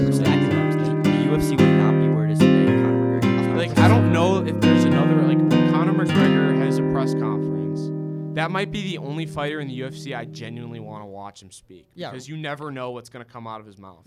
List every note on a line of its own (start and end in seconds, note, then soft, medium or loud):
0.00 0.48 C#3 medium
0.00 0.20 G#3 medium
0.00 0.19 C4 medium
0.00 0.20 F4 medium
0.25 1.00 G3 medium
0.25 1.01 D4 medium
0.25 1.00 F4 medium
0.51 1.55 D#3 medium
1.04 1.53 G3 medium
1.04 1.54 D4 soft
1.04 1.54 F4 medium
1.58 2.63 D#3 medium
1.58 2.11 G3 medium
1.58 2.12 C4 soft
1.58 2.12 F4 medium
2.40 3.17 G3 medium
2.40 3.17 C4 soft
2.40 3.17 F4 medium
2.67 3.74 A#2 medium
3.22 3.57 G3 medium
3.22 3.57 C4 soft
3.22 3.57 F4 medium
3.76 4.89 G#2 medium
3.76 4.58 F3 soft
3.76 4.58 B3 medium
3.76 4.58 D#4 medium
4.62 5.47 F3 medium
4.62 5.47 B3 medium
4.62 5.47 D#4 medium
4.91 6.08 D#3 medium
5.51 6.08 F3 soft
5.51 6.08 B3 soft
5.51 6.09 D#4 medium
6.09 10.95 D#3 medium
6.15 11.01 G3 medium
6.19 11.06 C4 medium
6.24 11.11 F4 medium